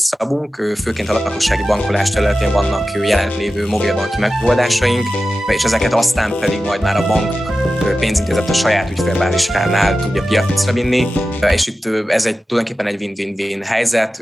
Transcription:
0.79 E2, long guiro
1.12 E4 G4 B4 E5, short guiro
1.30 G5, short guiro
1.46 B1 A5, long guiro
1.63 G5
1.78 G2 E4 G4 B4 G5, short guiro
1.96 G5, short guiro
2.14 C2 E5, long guiro
2.46 E4 G4 C5, short guiro
2.62 short guiro
2.80 G2, long guiro
3.12 E2 E4 G4 C5, short guiro
3.30 short guiro
3.47 F2, long guiro
3.79 F4 A4 C5 E5, short guiro
3.96 G5, short guiro
4.13 C2, long guiro
4.30 A5
4.46 A2 F4 A4 C5, short guiro
4.63 C6, short guiro
4.79 G2 B5, long guiro
5.13 D4 G4 B4, short guiro
5.30 short guiro
5.46 D2, long guiro
5.80 B2 D4 G4 B4, short guiro
5.97 short guiro
6.14 E2, high conga, long guiro
6.31 E4 G4 B4
6.47 E4 G4 B4, high conga, short guiro
6.64 D5, short guiro
6.81 G2 E5, high conga, long guiro
6.98 E4 G4 B4, high conga
7.14 B1 E4 G4 B4, high conga, short guiro
7.32 E5, short guiro
7.49 C2 C5, high conga, long guiro
7.64 E4 G4 C5, high conga
7.81 E4 G4 C5, high conga, short guiro
7.98 D5, short guiro
8.15 E2 E5, high conga, long guiro
8.31 E4 G4 C5 E5, high conga
8.49 G2 E4 G4 C5 G5, high conga, short guiro
8.65 A5, short guiro
8.82 F2, high conga, long guiro
8.98 F4 A4 C5, high conga
9.15 F4 A4 C5, high conga, short guiro
9.32 E5, short guiro
9.48 A2 F5, high conga, long guiro
9.65 F4 A4 C5, high conga
9.82 C2 F4 A4 B4, high conga, short guiro
9.97 F5, short guiro
10.14 G2 D5, high conga, long guiro
10.32 D4 G4 B4
10.49 D4 G4 B4, high conga, short guiro
10.65 short guiro
10.82 B2, high conga, long guiro
10.99 D4 G4 B4, high conga
11.16 D2 D4 G4 B4, high conga, short guiro
11.32 short guiro
11.49 E2, high conga, high timbale, long guiro

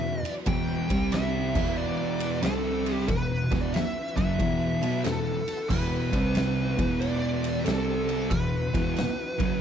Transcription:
Already playing: E2 B2 E3 F#3 B3 E5
0.25 ride
0.46 E2 B2 E3 G5, kick, ride
0.89 C2 C3 G3 C4 D4, kick, ride
1.12 E5, snare, ride
1.55 E2 B2 E3 B3 F#4, kick, crash
1.77 D5
2.20 ride
2.43 C2 C3 G3 C4 D4 A4, snare, ride
2.86 ride
2.94 G4
3.08 E2 B2 E3 B3 F#4 B4, kick, ride
3.51 E2 B2 E3, kick, snare, ride
3.61 D5
3.74 E5, snare, ride
4.16 F#2 C#3 F#3 E5, kick, ride
4.39 E2 B2 E3, kick, ride
4.82 B2 F#3 B3, ride
5.04 E2 B2 A4, snare, ride
5.48 ride
5.69 E2 B2 E3 B4, kick, crash
6.13 C2 C3 G3 C4 D4, kick, ride
6.35 snare, ride
6.78 E2 B2 E3 B3 F#4, kick, ride
7.00 D5, ride
7.44 ride
7.59 G4
7.65 C2 C3 G3 C4 D4 A4, snare, ride
8.09 ride
8.30 E2 B2 E3 F#3 B3 B4, kick, ride
8.74 E2 B2 E3, kick, ride
8.96 snare, ride
9.38 F#2 C#3 F#3, kick, ride

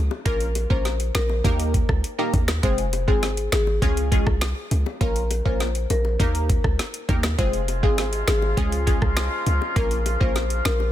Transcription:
0.11 high bongo
0.25 A#1 A#3 C#4 F4 A#4, kick, closed hi-hat
0.40 closed hi-hat
0.55 closed hi-hat, high bongo
0.70 A#1 A#3 C#4 F4 A#4 C5, kick
0.85 snare, closed hi-hat, high bongo
1.00 closed hi-hat
1.15 A#1 A#4, finger snap, snare, closed hi-hat, high bongo, low bongo
1.29 high bongo
1.44 D#2 A#3 D#4 G4 A#4, kick, closed hi-hat
1.60 closed hi-hat
1.74 kick, closed hi-hat
1.89 C#2, kick, cross-stick
2.04 closed hi-hat
2.19 A#3 D#4 G4 A#4
2.34 D#2, kick, closed hi-hat, low bongo
2.48 finger snap, snare, high bongo
2.63 F1 G#3 C4 F4 G#4 C5, kick, closed hi-hat
2.78 closed hi-hat
2.93 closed hi-hat, high bongo
3.08 G#1 G#3 C4 F4 G#4, kick
3.23 snare, closed hi-hat, high bongo
3.37 closed hi-hat
3.52 G#1 G#4, finger snap, snare, closed hi-hat, high bongo, low bongo
3.67 high bongo
3.82 C#2 G#3 C#4 F4 G#4, kick, closed hi-hat
3.97 closed hi-hat
4.12 G#3 C#4 F4 G#4, kick, closed hi-hat
4.27 C2, kick, cross-stick
4.41 finger snap, snare, closed hi-hat
4.71 C#2, closed hi-hat, low bongo
4.86 high bongo
5.01 A#1 A#3 C#4 F4 A#4, kick, closed hi-hat
5.16 closed hi-hat
5.31 closed hi-hat, high bongo
5.45 A#1 A#3 C#4 F4 A#4 C5, kick
5.60 snare, closed hi-hat, high bongo
5.75 closed hi-hat
5.90 A#1 A#4, closed hi-hat, high bongo, low bongo
6.05 high bongo
6.19 D#2 A#3 D#4 G4 A#4, kick, closed hi-hat
6.35 closed hi-hat
6.49 kick, closed hi-hat
6.64 C#2, kick, cross-stick
6.79 snare, closed hi-hat
6.94 closed hi-hat
7.09 D#2 A#3 D#4 G4 A#4, kick, closed hi-hat, low bongo
7.23 finger snap, snare, high bongo
7.38 F1 C3 F3 G#3 C4 F4 G#4 C5, kick, closed hi-hat
7.53 closed hi-hat
7.68 closed hi-hat, high bongo
7.83 G#1 G#3 C4 F4 G#4, kick
7.98 snare, closed hi-hat, high bongo
8.13 closed hi-hat
8.28 G#1 G#4, finger snap, snare, closed hi-hat, high bongo, low bongo
8.42 high bongo
8.57 C#2 C#3 G#3 C#4 F4 G#4, kick, closed hi-hat
8.72 closed hi-hat
8.87 G#3 C#4 F4 G#4, kick, closed hi-hat
9.02 C2, kick, cross-stick
9.17 finger snap, snare, closed hi-hat
9.46 C#2, closed hi-hat, low bongo
9.62 high bongo
9.76 A#1 A#3 C#4 F4 A#4, kick, closed hi-hat
9.91 closed hi-hat
10.06 closed hi-hat, high bongo
10.20 A#1 A#3 C#4 F4 A#4 C5, kick
10.35 snare, closed hi-hat, high bongo
10.50 closed hi-hat
10.65 A#1 A#4, finger snap, snare, closed hi-hat, high bongo, low bongo
10.80 high bongo

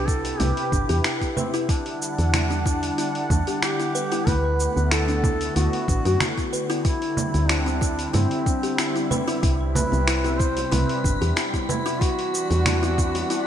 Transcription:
Already playing: C2 C3 E4 G4 B4
0.07 E4 A4, kick, shaker
0.25 open hi-hat, shaker
0.39 C2 E4 G4, open hi-hat, low conga, shaker
0.57 open hi-hat
0.72 G1 D4, kick, shaker
0.89 E2 G4, open hi-hat, shaker
1.04 E4, finger snap, open hi-hat, shaker
1.21 E4, kick, open hi-hat, shaker
1.37 C4 B4, low conga, shaker
1.54 E4, open hi-hat, shaker
1.69 D3 G3 D4 E4 F#5, kick, open hi-hat, shaker
1.86 open hi-hat
2.02 shaker
2.18 E2, open hi-hat, shaker
2.33 E4, finger snap, open hi-hat, low conga, shaker
2.50 D4, open hi-hat, shaker
2.66 E4, kick, shaker
2.83 open hi-hat, shaker
2.98 E4, open hi-hat, shaker
3.15 open hi-hat
3.30 E2 D4, kick, low conga, shaker
3.47 G4, open hi-hat, shaker
3.62 E4 G4, finger snap, open hi-hat, shaker
3.80 E4, open hi-hat, shaker
3.95 B4, shaker
4.12 E4, open hi-hat, shaker
4.27 D2 A3 B3 E4 B4, kick, open hi-hat, low conga, shaker
4.60 shaker
4.77 D2, shaker
4.85 B4
4.91 E4 A4, finger snap, open hi-hat, shaker
5.08 D4, open hi-hat, shaker
5.24 E4, kick, low conga, shaker
5.41 open hi-hat, shaker
5.56 D2 E4 F#4, open hi-hat, shaker
5.73 open hi-hat
5.88 A1 D4, kick, shaker
6.05 F#2 F#4, open hi-hat, shaker
6.20 E4, finger snap, open hi-hat, low conga, shaker
6.37 E4, kick, open hi-hat, shaker
6.53 B4, shaker
6.70 E4, open hi-hat, shaker
6.85 G3 C4 E4, kick, open hi-hat, shaker
7.02 open hi-hat
7.17 low conga, shaker
7.34 D2, open hi-hat, shaker
7.49 D4 E4, finger snap, open hi-hat, shaker
7.66 D4, open hi-hat, shaker
7.81 E4, kick, shaker
7.99 open hi-hat, shaker
8.13 G2 C4 E4, open hi-hat, low conga, shaker
8.31 open hi-hat
8.46 D4, kick, shaker
8.63 G4, open hi-hat, shaker
8.78 E4, finger snap, open hi-hat, shaker
8.96 E4, open hi-hat, shaker
9.11 B4, low conga, shaker
9.28 E4, open hi-hat, shaker
9.43 C2 C3 C4 E4 B5, kick, open hi-hat, shaker
9.75 B4, low conga, shaker
9.92 C2, high bongo, high conga, shaker
10.07 E4, finger snap, open hi-hat, shaker
10.24 E4, open hi-hat, high bongo, high conga, shaker
10.39 E4 C5, kick, shaker
10.57 open hi-hat, high bongo, shaker
10.72 C2 E4 B4, open hi-hat, low conga, shaker
10.89 open hi-hat
11.04 G1 D4, kick, high bongo, shaker
11.21 E2 G4, open hi-hat, shaker
11.36 E4, finger snap, open hi-hat, shaker
11.54 E4, kick, open hi-hat, high bongo, shaker
11.69 E4 B4, high conga, low conga, shaker
11.86 E4, open hi-hat, shaker
12.01 E3 D4 E4 F#4 F#5, kick, open hi-hat, shaker
12.19 open hi-hat
12.34 shaker
12.50 E2, open hi-hat, high bongo, high conga, shaker
12.66 E4, finger snap, open hi-hat, low conga, shaker
12.82 E4, open hi-hat, high bongo, high conga, shaker
12.98 E4, kick, shaker
13.15 open hi-hat, high bongo, shaker
13.30 E4, open hi-hat, shaker

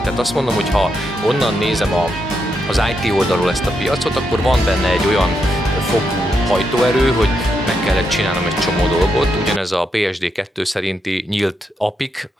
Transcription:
0.04 A#1 A#2 D3 A#3 C4 F4, kick, ride
0.27 A#1, ride
0.49 G1 D3 A#3 C4 D#4 F4 D#5, snare, ride
0.71 G#1 G#2 D#3 G#3 C4 D#4 G#4, kick, ride
0.94 G#1 G#2 D#3 G#3 G4 G5, ride
1.17 G#2, ride
1.30 F4 F5
1.40 G#1, snare, ride
1.63 G#1 D#4 D#5, ride
1.74 G4 G5, kick
1.85 G#1 G#4 G#5, kick, ride
2.07 G#1 D#4 D#5, ride
2.29 G#1, snare, ride
2.51 G1 D#3 G#3 G4, ride
2.55 G#2 G5
2.74 F1 F2 C3 F3 F4 F5, kick, ride
2.96 F1 G4 G5, ride
3.18 F1 A4 A5, snare, ride
3.40 F1 G4 G5, ride
3.53 kick
3.64 F1 F4 F5, kick, ride
3.86 F1 F4 F5, ride
4.09 F1, snare
4.31 F#1 F2 C3 F3, mid tom
4.43 floor tom
4.54 G1 G2 D3 G3 B3 D4 E4 G4 D5 E5 B5 D6, kick, crash
4.76 G1 G3 B3 D4, ride
4.98 G1 D3 G3 B3 D4 D5, snare, ride
5.20 G2 D3 G3 B3 D4, kick, ride
5.34 snare
5.42 G1 G2 D3 G3 B3 D4 G4 G5, kick, ride
5.65 G1 G2 D3 G3 B3 D4 G4 G5, kick, ride
5.88 G1 D3 G3 B3 D4, snare, ride
6.10 G1 G3 B3 D4, ride
6.32 A#1 A#2 D3 F3 A#3 D4 F4 F5 A#5 C6, kick, ride
6.55 F3 A#3 D4, ride
6.76 A#1 D3 F3 A#3 D4 E4 E5, snare, ride
6.99 A#1 A#2 D3 F3 A#3 D4, kick, ride
7.12 snare
7.20 A#1 A#2 D3 F3 A#3 D4 D5, kick, ride
7.25 D4
7.44 A#1 A#2 D3 F3 A#3 D4, kick, ride
7.64 A1 D3 F3 C4 C5, snare, ride
7.69 A#3 D4
7.89 G#1 G#2 D#3 G#3 C4 D#4 C5 G#5, kick, ride
8.02 snare
8.10 G#1 G#2 D#3 G#3 F4 F5, ride
8.15 C4 D#4
8.33 G#1 G#3 C4 D#4, ride
8.54 D#3 G#3 D#4 D#5, ride
8.58 G#1 C4 D#4, snare
8.78 G#2 D#3 G#3 C4 D#4, kick, ride
8.92 snare
8.99 G#1 G#2 D#3 G#4 G#5, kick, ride
9.03 G#3 C4 D#4
9.22 G#1 G#3 C4 D#4 G#5, kick, ride
9.26 G#2 D#3 G#4
9.46 G#1 D#3 G#3 C4 D#4, snare, ride

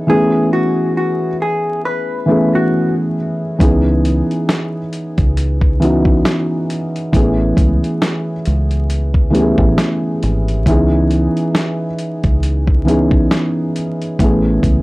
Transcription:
0.07 E3 A3 B3 C#4 G#4
0.53 F#4
0.97 F#4
1.42 G#4
1.85 B4
2.26 E3 A3 B3 C#4 G#4
2.55 F#4
3.58 C#2 E3 B3 C#4 D#4 G#4, kick, closed hi-hat
4.05 closed hi-hat
4.31 closed hi-hat
4.49 snare, closed hi-hat
4.93 closed hi-hat
5.18 C#2, kick, closed hi-hat
5.37 closed hi-hat
5.61 kick
5.80 E3 B3 C#4 D#4 F#4, closed hi-hat
6.05 kick
6.25 snare, closed hi-hat
6.70 closed hi-hat
6.96 closed hi-hat
7.12 A1 E3 A3 B3 C#4 G#4, kick, closed hi-hat
7.57 C#2, kick, closed hi-hat
7.84 closed hi-hat
8.02 snare, closed hi-hat
8.46 C#2, closed hi-hat
8.71 closed hi-hat
8.90 closed hi-hat
9.14 kick
9.30 E3 A3 B3 C#4 G4
9.35 closed hi-hat
9.40 G#4
9.58 A1, kick
9.78 snare, closed hi-hat
10.23 G#1, closed hi-hat
10.48 closed hi-hat
10.66 C#2 E3 B3 C#4 D#4, kick, closed hi-hat
10.71 G#4
11.11 closed hi-hat
11.37 closed hi-hat
11.55 snare, closed hi-hat
11.99 closed hi-hat
12.24 C#2, kick, closed hi-hat
12.43 closed hi-hat
12.67 kick
12.85 E3 B3 C#4 D#4 G#4, closed hi-hat
13.11 kick
13.31 snare, closed hi-hat
13.76 closed hi-hat
14.02 closed hi-hat
14.19 A1 E3 A3 B3 C#4, kick, closed hi-hat
14.23 G#4
14.63 C#2, kick, closed hi-hat

